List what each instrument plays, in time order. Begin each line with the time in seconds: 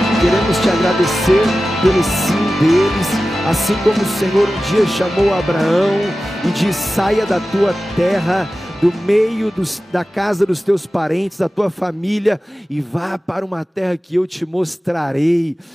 Already playing: fingered electric bass G1, distorted electric guitar G2 D3 G3 B3 D4 G4, overdriven electric guitar G2 D3 G3 B3 D4, tonewheel organ B3 C4 D4
0.00 overdriven electric guitar G3 B3 D4 G4, tonewheel organ E4 F4, lead electric guitar E5, snare
0.05 tonewheel organ G4 A4
0.11 tonewheel organ B4 C5, snare
0.17 distorted electric guitar A2 E3 C4, overdriven electric guitar A2, tonewheel organ C4 E4 A4 C5 D5, crash
0.21 fingered electric bass A1, overdriven electric guitar A2 E3 A3 C4 E4, distorted electric guitar E4 A4, kick
0.42 fingered electric bass A1, overdriven electric guitar E3, kick, crash
0.54 snare
0.61 fingered electric bass A1, overdriven electric guitar E3, snare, clap, crash
0.82 fingered electric bass A1, distorted electric guitar A2 E3 C4 E4 A4, overdriven electric guitar C4, crash
1.03 fingered electric bass A1, overdriven electric guitar A3, lead electric guitar C5, crash
1.23 overdriven electric guitar A2 E3 A3 C4 E4, lead electric guitar D5, kick, snare, clap, crash
1.44 fingered electric bass F#1, overdriven electric guitar A2 E3 A3 C4 E4, lead electric guitar E5, snare, clap, crash
1.65 overdriven electric guitar E4, crash
1.85 fingered electric bass G1, overdriven electric guitar G2 D3 G3 B3 D4, distorted electric guitar G2 D3 G3 B3 D4 G4, tonewheel organ B3 D4 G4 B4, lead electric guitar D5, kick, crash
2.06 fingered electric bass G1, overdriven electric guitar D3, lead electric guitar E5, kick, crash
2.19 snare
2.27 fingered electric bass G1, overdriven electric guitar D3, lead electric guitar D5, snare, clap, crash
2.47 fingered electric bass G1, distorted electric guitar G2 D3 G3 B3 D4 G4, overdriven electric guitar B3, crash
2.69 fingered electric bass G1, overdriven electric guitar G3, lead electric guitar D5, crash
2.89 fingered electric bass G1, overdriven electric guitar G2 D3 G3 B3 D4, kick, snare, clap, crash
3.10 fingered electric bass G1, overdriven electric guitar G2 D3 G3 B3 D4, lead electric guitar G5, snare, clap, crash
3.32 fingered electric bass G1, overdriven electric guitar D4, lead electric guitar E5, crash
3.51 fingered electric bass C2, distorted electric guitar C3 E3 G3 E4 G4, overdriven electric guitar C3 G3 C4 E4, kick, crash
3.55 tonewheel organ C4 E4 G4 C5
3.73 fingered electric bass C2, overdriven electric guitar G3, kick, crash
3.93 fingered electric bass C2, overdriven electric guitar C3, snare, clap, crash
4.14 fingered electric bass C2, distorted electric guitar C3 E3 G3 E4 G4, overdriven electric guitar C4, crash
4.36 fingered electric bass C2, overdriven electric guitar G3, lead electric guitar C5, crash
4.56 overdriven electric guitar C3 G3 C4 E4, lead electric guitar D5, kick, snare, clap, crash
4.76 fingered electric bass E2, overdriven electric guitar C3 G3 C4 E4, snare, clap, crash
4.98 overdriven electric guitar E4, crash
5.11 lead electric guitar E5
5.18 fingered electric bass D2, distorted electric guitar D3 F#3 A3 D4 F#4, overdriven electric guitar D3 F#3 A3 D4, tonewheel organ D4 B4, lead electric guitar E5, kick, crash
5.22 tonewheel organ F#4 A4
5.39 fingered electric bass D2, overdriven electric guitar A3, lead electric guitar D5, kick, crash
5.60 fingered electric bass D2, overdriven electric guitar D3, snare, clap, crash
5.81 fingered electric bass D2, distorted electric guitar D3 F#3 A3 D4 F#4, overdriven electric guitar B3, lead electric guitar F#5, crash
6.02 fingered electric bass D2, overdriven electric guitar A3, crash
6.22 fingered electric bass D2, overdriven electric guitar D3 F#3 A3 B3 D4, kick, snare, clap, crash
6.42 fingered electric bass D2, overdriven electric guitar D3 F#3 A3 D4, snare, clap, crash
6.46 lead electric guitar F#5
6.65 fingered electric bass B1, overdriven electric guitar F#4, lead electric guitar E5, crash
6.84 fingered electric bass A1, distorted electric guitar A2 E3 C4 E4 A4, overdriven electric guitar A2 E3 A3 C4 E4, tonewheel organ C4 A4, kick, crash
6.88 tonewheel organ E4 C5
7.06 fingered electric bass A1, overdriven electric guitar E3, kick, crash
7.27 fingered electric bass A1, overdriven electric guitar E3, snare, clap, crash
7.46 fingered electric bass A1, distorted electric guitar A2 E3 C4 E4 A4, overdriven electric guitar C4, crash
7.69 fingered electric bass A1, overdriven electric guitar A3, lead electric guitar C5, crash
7.89 overdriven electric guitar A2 E3 A3 C4 E4, lead electric guitar D5, kick, snare, clap, crash
8.09 fingered electric bass A1, overdriven electric guitar A2 E3 A3 C4 E4, snare, clap, crash
8.14 lead electric guitar E5
8.31 overdriven electric guitar E4, crash
8.50 fingered electric bass G1, overdriven electric guitar G2 D3 G3 B3 D4, distorted electric guitar G2 D3 G3 B3 D4 G4, tonewheel organ B3 D4 G4 B4, kick, crash
8.55 lead electric guitar D5
8.73 fingered electric bass G1, overdriven electric guitar D3, lead electric guitar E5, kick, crash
8.84 snare
8.92 fingered electric bass G1, overdriven electric guitar D3, lead electric guitar D5, snare, clap, crash
9.11 fingered electric bass G1, distorted electric guitar G2 D3 G3 B3 D4 G4, overdriven electric guitar B3, crash
9.35 fingered electric bass G1, overdriven electric guitar G3, lead electric guitar D5, crash
9.54 fingered electric bass G1, overdriven electric guitar G2 D3 G3 B3 D4, kick, clap, crash
9.75 fingered electric bass G1, overdriven electric guitar G2 D3 G3 B3 D4, lead electric guitar G5, snare, clap, crash
9.95 fingered electric bass G1, overdriven electric guitar D4, lead electric guitar E5, crash
10.15 fingered electric bass C2, overdriven electric guitar C3 G3 C4, distorted electric guitar C3 G3 C4 E4, tonewheel organ C4 E4 G4 C5, kick, crash
10.20 overdriven electric guitar E4, distorted electric guitar G4
10.38 fingered electric bass C2, overdriven electric guitar G3, kick, crash
10.50 snare
10.59 fingered electric bass C2, overdriven electric guitar C3, snare, clap, crash
10.79 fingered electric bass C2, distorted electric guitar C3 G3 C4 E4 G4, overdriven electric guitar C4, crash
11.01 fingered electric bass C2, overdriven electric guitar G3, lead electric guitar C5, crash
11.20 overdriven electric guitar C3 G3 C4 E4, kick, clap, crash
11.25 lead electric guitar D5
11.40 fingered electric bass C2, overdriven electric guitar C3 G3 C4 E4, snare, clap, crash
11.63 overdriven electric guitar E4, lead electric guitar E5, crash
11.82 fingered electric bass A1, overdriven electric guitar A2 E3 A3 C4 E4, distorted electric guitar A2 E3 C4 E4 A4, tonewheel organ C4 E4 A4 C5, kick, crash
12.04 fingered electric bass A1, overdriven electric guitar E3, kick, crash
12.17 snare
12.24 fingered electric bass A1, overdriven electric guitar E3, snare, clap, crash
12.46 fingered electric bass A1, distorted electric guitar A2 E3 C4 E4 A4, overdriven electric guitar C4, crash
12.66 fingered electric bass A1, overdriven electric guitar A3, snare
12.86 fingered electric bass A1, overdriven electric guitar A2 E3 A3 C4 E4, clap, high tom
13.07 fingered electric bass A1, overdriven electric guitar A2 E3 A3 C4 E4, clap, mid tom
13.20 mid tom
13.30 fingered electric bass A1, overdriven electric guitar E4, floor tom
13.40 floor tom